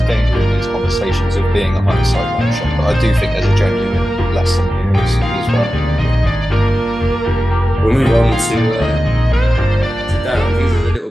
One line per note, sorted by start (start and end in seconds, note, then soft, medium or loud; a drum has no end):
0.00 0.21 D#3 medium
0.00 0.21 G#3 medium
0.00 0.21 A#3 medium
0.00 0.21 C4 medium
0.00 0.21 F4 medium
0.06 0.33 A#1 medium
0.06 0.23 G#3 soft
0.06 0.22 C4 soft
0.06 0.22 F4 medium
0.10 0.33 D4 medium
0.10 0.33 D5 medium
0.32 0.56 G1 medium
0.32 0.48 F3 medium
0.32 0.98 F3 medium
0.32 0.97 G3 medium
0.32 0.48 A#3 medium
0.32 0.97 A#3 medium
0.32 0.48 D4 medium
0.32 0.98 D4 medium
0.32 0.98 F4 medium
0.32 0.48 G4 medium
0.32 1.59 A#4 medium
0.37 1.60 A#3 medium
0.58 0.74 A#3 soft
0.58 0.74 D4 soft
0.58 0.74 G4 medium
0.83 0.95 F1 medium
0.83 1.00 F3 medium
0.83 1.00 A#3 medium
0.83 1.00 D4 medium
0.83 1.00 G4 medium
0.98 muted fingered electric bass stroke soft
1.09 1.55 F1 medium
1.09 1.25 F3 medium
1.09 1.75 F3 medium
1.09 1.75 G3 medium
1.09 1.25 A#3 medium
1.09 1.75 A#3 medium
1.09 1.25 D4 medium
1.09 1.75 D4 medium
1.09 1.25 G4 medium
1.09 1.75 G4 medium
1.35 1.51 F3 medium
1.35 1.51 A#3 medium
1.35 1.52 D4 medium
1.35 1.52 G4 medium
1.62 1.73 F1 medium
1.62 1.78 A#3 soft
1.62 1.78 D4 medium
1.62 1.77 G4 medium
1.75 1.86 G2 medium
1.87 2.10 A#1 medium
1.87 2.52 D#3 medium
1.87 2.03 F3 medium
1.87 2.52 G#3 medium
1.87 2.53 A#3 medium
1.87 2.03 C4 medium
1.87 2.52 C4 medium
1.87 2.03 D#4 medium
1.87 2.52 F4 medium
1.87 2.03 G#4 medium
1.91 2.14 G4 medium
1.91 2.15 G5 medium
2.12 2.29 C4 soft
2.12 2.28 D#4 soft
2.12 2.38 F4 medium
2.12 2.28 G#4 medium
2.12 2.38 F5 medium
2.38 2.50 A#2 medium
2.38 2.54 F3 medium
2.38 2.54 C4 medium
2.38 2.88 D4 medium
2.38 2.54 D#4 medium
2.38 2.55 G#4 medium
2.38 2.93 D5 loud
2.64 2.87 D2 medium
2.64 3.29 D#3 medium
2.64 2.80 F3 medium
2.64 3.29 G#3 medium
2.64 3.29 A#3 medium
2.64 2.80 C4 medium
2.64 3.30 C4 medium
2.64 3.30 D4 medium
2.64 2.80 D#4 medium
2.64 2.80 G#4 medium
2.90 3.13 A#1 medium
2.90 3.06 F3 medium
2.90 3.06 C4 medium
2.90 3.15 C4 medium
2.90 3.06 D#4 medium
2.90 3.06 G#4 medium
2.90 3.16 C5 medium
3.15 3.41 G#1 medium
3.15 3.32 C4 soft
3.15 3.31 D#4 soft
3.15 3.41 D#4 medium
3.15 3.31 G#4 soft
3.15 3.44 D#5 medium
3.41 3.64 G1 medium
3.41 3.57 F3 medium
3.41 4.06 F3 medium
3.41 4.06 G3 medium
3.41 3.57 A#3 medium
3.41 4.06 A#3 medium
3.41 4.67 A#3 medium
3.41 3.57 D4 medium
3.41 4.06 D4 medium
3.41 4.06 F4 medium
3.41 3.57 G4 medium
3.41 4.68 A#4 medium
3.68 3.84 A#3 soft
3.68 3.83 D4 soft
3.68 3.83 G4 soft
3.93 4.04 F1 medium
3.93 4.08 F3 medium
3.93 4.08 A#3 medium
3.93 4.09 D4 medium
3.93 4.09 G4 medium
4.06 muted fingered electric bass stroke soft
4.18 4.64 F1 medium
4.18 4.83 F3 medium
4.18 4.34 F3 medium
4.18 4.83 G3 medium
4.18 4.83 A#3 medium
4.18 4.34 A#3 medium
4.18 4.34 D4 medium
4.18 4.83 D4 medium
4.18 4.83 F4 medium
4.18 4.34 G4 medium
4.44 4.60 F3 medium
4.44 4.60 A#3 medium
4.44 4.60 D4 medium
4.44 4.60 G4 medium
4.44 4.57 F5 medium
4.58 4.70 G5 medium
4.70 4.82 F1 medium
4.70 4.86 A#3 soft
4.70 4.86 D4 soft
4.70 4.86 G4 medium
4.70 4.95 A#5 medium
4.84 4.95 G2 medium
4.95 5.18 A#1 medium
4.95 5.61 D#3 medium
4.95 5.11 F3 medium
4.95 5.61 G#3 medium
4.95 5.61 A#3 medium
4.95 5.11 C4 medium
4.95 5.61 C4 medium
4.95 5.11 D#4 medium
4.95 5.61 F4 medium
4.95 5.21 G4 medium
4.95 5.11 G#4 medium
4.95 5.22 G5 medium
5.22 5.37 C4 soft
5.22 5.37 D#4 soft
5.22 5.46 F4 medium
5.22 5.37 G#4 medium
5.22 5.48 F5 loud
5.47 5.59 A#2 medium
5.47 5.63 F3 medium
5.47 5.63 C4 soft
5.47 5.96 D4 medium
5.47 5.63 D#4 medium
5.47 5.64 G#4 medium
5.47 5.99 D5 medium
5.73 5.96 D2 medium
5.73 6.37 D#3 medium
5.73 5.89 F3 medium
5.73 6.37 G#3 medium
5.73 6.38 A#3 medium
5.73 5.89 C4 medium
5.73 6.38 C4 medium
5.73 5.88 D#4 medium
5.73 6.38 G4 medium
5.73 5.88 G#4 medium
5.98 6.21 A#1 medium
5.98 6.14 F3 medium
5.98 6.14 C4 medium
5.98 6.14 D#4 medium
5.98 6.23 D#4 medium
5.98 6.14 G#4 medium
5.98 6.25 D#5 medium
6.23 6.49 G#1 medium
6.23 6.40 C4 soft
6.23 6.49 D4 medium
6.23 6.39 D#4 soft
6.23 6.39 G#4 medium
6.23 6.52 D5 medium
6.49 6.72 G1 medium
6.49 6.65 F3 medium
6.49 7.14 F3 medium
6.49 7.14 G3 medium
6.49 7.14 A#3 medium
6.49 6.66 A#3 medium
6.49 6.66 D4 medium
6.49 7.14 D4 medium
6.49 7.15 F4 medium
6.49 6.66 G4 medium
6.49 7.75 A#4 medium
6.53 7.76 A#3 medium
6.74 6.91 A#3 soft
6.74 6.90 D4 soft
6.74 6.90 G4 medium
7.00 7.12 F1 medium
7.00 7.16 F3 medium
7.00 7.16 A#3 medium
7.00 7.16 D4 medium
7.00 7.17 G4 medium
7.14 muted fingered electric bass stroke soft
7.24 7.72 F1 medium
7.24 7.41 F3 medium
7.24 7.91 F3 medium
7.24 7.91 G3 medium
7.24 7.41 A#3 medium
7.24 7.91 A#3 medium
7.24 7.41 D4 medium
7.24 7.91 D4 medium
7.24 7.41 G4 medium
7.24 7.91 G4 medium
7.49 7.66 F3 medium
7.49 7.67 A#3 medium
7.49 7.67 D4 medium
7.49 7.67 G4 medium
7.49 7.76 G5 medium
7.75 7.89 F1 medium
7.75 7.92 A#3 soft
7.75 7.92 D4 medium
7.75 7.92 G4 medium
7.75 8.02 D5 medium
7.91 8.02 G#1 medium
8.01 8.26 A#1 loud
8.01 8.68 D#3 medium
8.01 8.18 F3 medium
8.01 8.68 G#3 medium
8.01 8.68 A#3 medium
8.01 8.18 C4 medium
8.01 8.68 C4 medium
8.01 8.18 D#4 medium
8.01 8.68 F4 medium
8.01 8.18 G#4 medium
8.06 8.29 G4 medium
8.06 8.32 G5 medium
8.28 8.44 C4 soft
8.28 8.44 D#4 soft
8.28 8.54 F4 medium
8.28 8.44 G#4 medium
8.33 8.55 F5 loud
8.53 8.66 A#2 medium
8.53 8.69 F3 medium
8.53 8.70 C4 medium
8.53 8.80 D4 medium
8.53 8.70 D#4 medium
8.53 8.70 G#4 medium
8.57 8.82 D5 medium
8.79 9.03 D2 medium
8.79 9.44 D#3 medium
8.79 8.96 F3 medium
8.79 9.44 G#3 medium
8.79 9.45 A#3 medium
8.79 8.95 C4 medium
8.79 9.45 C4 medium
8.79 8.95 D#4 medium
8.79 9.29 D#4 medium
8.79 9.45 F4 medium
8.79 8.95 G#4 medium
8.79 9.33 D#5 medium
9.04 9.29 A#1 medium
9.04 9.21 F3 medium
9.04 9.21 C4 medium
9.04 9.21 D#4 medium
9.04 9.21 G#4 medium
9.30 9.56 A#1 medium
9.30 9.47 C4 soft
9.30 9.80 C4 medium
9.30 9.46 D#4 soft
9.30 9.46 G#4 medium
9.30 9.82 C5 loud
9.55 9.79 G1 loud
9.55 9.72 F3 medium
9.55 10.22 F3 medium
9.55 10.22 G3 medium
9.55 9.72 A#3 medium
9.55 10.22 A#3 medium
9.55 9.72 D4 medium
9.55 10.22 D4 medium
9.55 10.22 F4 medium
9.55 9.72 G4 medium
9.82 9.98 A#3 soft
9.82 9.98 D4 soft
9.82 10.32 D4 medium
9.82 9.98 G4 medium
9.82 10.36 D5 medium
10.08 10.20 F1 medium
10.08 10.24 F3 medium
10.08 10.24 A#3 medium
10.08 10.24 D4 medium
10.08 10.24 G4 medium
10.22 muted fingered electric bass stroke soft
10.34 10.79 F1 medium
10.34 10.97 F3 medium
10.34 10.50 F3 soft
10.34 10.97 G3 medium
10.34 10.97 A#3 medium
10.34 10.50 A#3 medium
10.34 10.77 A#3 medium
10.34 10.49 D4 medium
10.34 10.97 D4 medium
10.34 10.49 G4 medium
10.34 10.97 G4 medium
10.34 10.77 A#4 medium
10.60 10.75 F3 medium
10.60 10.75 A#3 medium
10.60 10.75 D4 medium
10.60 10.76 G4 medium
10.77 10.89 G#3 medium
10.77 10.89 G#4 medium
10.84 10.96 F1 medium
10.84 10.97 A#3 soft
10.84 10.97 D4 soft
10.84 10.97 G4 medium